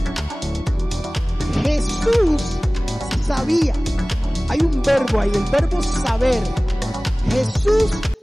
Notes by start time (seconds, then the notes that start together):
Already playing: D1 F#4 E5 C#6
0.05 F#3 C#4 D4 E4, closed hi-hat
0.17 D2, clap, closed hi-hat
0.30 F#3 C#4 D4 E4, closed hi-hat
0.42 D1, open hi-hat
0.55 closed hi-hat
0.66 E2 G3 D4 E4 F#4 F#5 D6, kick, closed hi-hat, tambourine
0.80 closed hi-hat
0.91 E1, open hi-hat, tambourine
1.04 E2 G3 D4 E4 F#4, closed hi-hat, tambourine
1.16 E2, kick, clap, closed hi-hat
1.29 closed hi-hat
1.40 E1 G3 D4 E4 F#4, open hi-hat, tambourine, low conga
1.53 closed hi-hat, tambourine
1.65 E2, kick, closed hi-hat
1.77 G3 D4 E4 F#4, closed hi-hat, low conga
1.89 E1, open hi-hat, tambourine
2.02 G3 D4 E4 F#4, closed hi-hat, tambourine, high conga
2.14 E2, kick, clap, closed hi-hat
2.27 G3 D4 E4 F#4, closed hi-hat
2.38 E1, open hi-hat, tambourine, high conga
2.51 closed hi-hat, tambourine
2.63 A1 G3 B3 C#4 F#4 C#5 B5, kick, closed hi-hat
2.75 clap, closed hi-hat
2.88 A2, open hi-hat, tambourine
3.00 A1 G3 B3 C#4 F#4, closed hi-hat, tambourine
3.12 A1, kick, clap, closed hi-hat
3.25 closed hi-hat
3.37 A2 G3 B3 C#4 F#4, open hi-hat, tambourine, low conga
3.49 closed hi-hat, tambourine
3.61 D2 F#4 E5 C#6, kick, closed hi-hat, tambourine
3.74 F#3 C#4 D4 E4, closed hi-hat
3.86 D1, kick, open hi-hat, tambourine
3.98 F#3 C#4 D4 E4, closed hi-hat, tambourine, high conga
4.10 D2, kick, clap, closed hi-hat
4.23 F#3 C#4 D4 E4, closed hi-hat
4.35 D1, open hi-hat, tambourine, high conga
4.48 closed hi-hat, tambourine
4.60 E2 G3 D4 E4 F#4 F#5 D6, kick, closed hi-hat
4.73 closed hi-hat
4.84 E1, open hi-hat, tambourine
4.97 E2 G3 D4 E4 F#4, closed hi-hat, tambourine
5.09 E2, kick, clap, closed hi-hat
5.22 closed hi-hat
5.33 E1 G3 D4 E4 F#4, open hi-hat, tambourine, low conga
5.46 closed hi-hat, tambourine
5.59 E2, kick, closed hi-hat
5.71 G3 D4 E4 F#4, closed hi-hat, low conga
5.82 E1, open hi-hat, tambourine
5.95 G3 D4 E4 F#4, closed hi-hat, tambourine, high conga
6.07 E2, kick, clap, closed hi-hat
6.20 G3 D4 E4 F#4, closed hi-hat
6.32 E1, open hi-hat, tambourine, high conga
6.45 closed hi-hat, tambourine
6.56 A1 G3 B3 C#4 F#4 C#5 B5, kick, closed hi-hat, tambourine
6.69 clap, closed hi-hat
6.82 A2, cross-stick, open hi-hat, tambourine
6.93 A1 G3 B3 C#4 F#4, closed hi-hat, tambourine
7.06 A1, kick, clap, closed hi-hat
7.19 closed hi-hat
7.30 A2 G3 B3 C#4 F#4, open hi-hat, tambourine, low conga
7.43 closed hi-hat, tambourine
7.55 D2 F#4 E5 C#6, kick, closed hi-hat
7.67 F#3 C#4 D4 E4, cross-stick, closed hi-hat
7.80 D1, kick, open hi-hat, tambourine, low conga
7.91 F#3 C#4 D4 E4, closed hi-hat, tambourine, high conga
8.04 D2, kick, clap, closed hi-hat, tambourine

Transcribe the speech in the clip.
Jesús sabía, hay un verbo ahí, el verbo saber. Jesús